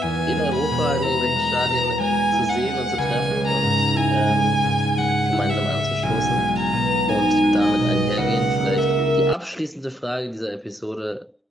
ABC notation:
X:1
M:3/4
L:1/8
Q:1/4=59
K:C#dor
V:1 name="Violin"
g b a2 g f | g a g2 f e | g a g d f e |]
V:2 name="Harp" clef=bass
(3[E,,G,B,E] G, B,, (3E G, B,, (3G, E G, | (3C,, G, G,, (3E G, G,, (3G, E G, | (3B,,, G, B,, (3D G, B,, (3C,, A, [EA] |]